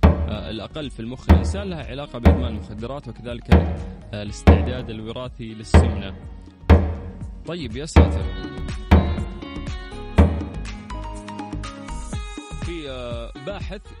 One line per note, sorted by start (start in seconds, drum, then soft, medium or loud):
0.03 frame drum medium
0.35 frame drum soft
1.29 frame drum medium
2.25 frame drum medium
2.57 frame drum soft
3.52 frame drum medium
4.47 frame drum medium
4.79 frame drum soft
5.74 frame drum medium
6.70 frame drum medium
7.64 frame drum soft
7.96 frame drum medium
8.60 frame drum soft
8.91 frame drum medium
9.23 frame drum soft
10.18 frame drum medium